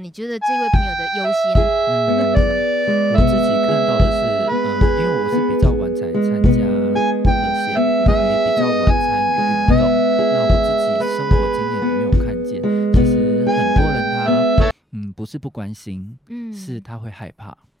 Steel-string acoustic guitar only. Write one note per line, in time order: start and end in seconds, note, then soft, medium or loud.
1.56 2.31 E2 medium
1.56 3.68 G#4 medium
2.07 3.19 B3 medium
2.38 3.13 E3 medium
2.87 6.14 G#3 medium
3.19 3.94 B2 medium
3.19 4.51 B3 medium
3.69 4.81 G#4 medium
4.01 4.76 E3 medium
4.51 5.32 B3 medium
4.81 5.56 E2 medium
4.81 6.95 G#4 medium
5.32 6.45 B3 medium
5.64 6.38 E3 medium
6.14 9.37 G#3 medium
6.44 7.19 B2 medium
6.44 7.76 B3 medium
6.96 8.08 G#4 medium
7.27 8.01 E3 medium
7.77 8.56 B3 medium
8.08 8.82 E2 medium
8.08 10.17 G#4 medium
8.57 9.69 B3 medium
8.88 9.63 E3 medium
9.38 12.62 G#3 medium
9.69 10.44 B2 medium
9.69 10.99 B3 medium
10.19 11.28 G#4 medium
10.50 11.25 E3 medium
11.00 11.81 B3 medium
11.31 12.07 E2 medium
11.31 13.45 G#4 medium
11.82 12.95 B3 medium
12.13 12.89 E3 medium
12.63 14.59 G#3 medium
12.96 13.71 B2 medium
12.96 14.26 B3 medium
13.46 14.56 G#4 medium
13.77 14.53 E3 medium
14.28 14.59 B3 medium
14.59 14.71 A2 medium
14.59 14.71 A4 medium